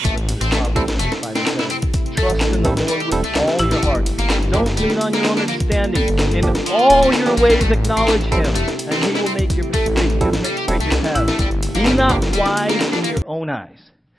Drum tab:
RD |--x---x---x---x-|--x---x---x---x-|--x---x---x---x-|--x---x---x---x-|
HH |xxxxxxxxxxxxxxxx|xxxxxxxxxxxxxxxx|xxxxxxxxxxxxxxxx|xxxxxxxxxxxxxxxx|
CP |----x-------x---|----x-------x---|----x-------x---|----x-------x---|
SD |----o--o-o-ooo--|----o--o----oo-o|----o--o-o-ooo--|----o--o----oo-o|
BD |o-----o--------o|o-o---o---------|o-----o--------o|o-o---o---------|

RD |--x---x---x---x-|--x---x---x---x-|--x---x---x---x-|
HH |xxxxxxxxxxxxxxxx|xxxxxxxxxxxxxxxx|xxxxxxxxxxxxxxxx|
CP |----x-------x---|----x-------x---|----x-------x---|
SD |----o--o-o-ooo--|----o--o----oo-o|----o--o-o-ooo--|
BD |o-----o--------o|o-o---o---------|o-----o--------o|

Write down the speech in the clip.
We looked at this, Proverbs 3, 5, and 7. Trust in the Lord with all your heart. Don't lean on your own understanding. In all your ways acknowledge Him, and He will make your straight, He will make straight your paths. Be not wise in your own eyes.